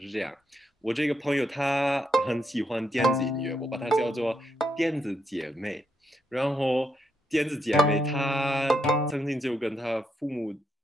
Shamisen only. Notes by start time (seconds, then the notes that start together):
Already playing: D5
2.14 C5
2.39 D5
3.04 C5
3.91 A4
4.61 E4
4.88 F4
5.01 F#4
5.14 G4
7.79 D5
8.70 C5
8.89 C5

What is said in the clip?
是这样，我这个朋友他很喜欢电子音乐，我把它叫做电子姐妹。然后电子姐妹，她曾经就跟她父母。